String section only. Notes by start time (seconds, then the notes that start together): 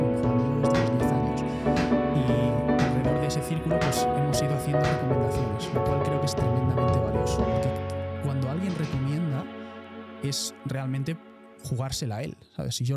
Already playing: A3 B3 C#4
1.00 D3 E4 F#4
3.05 F#3 D#4
5.10 A3 C#4
7.39 F#3 A3 C#4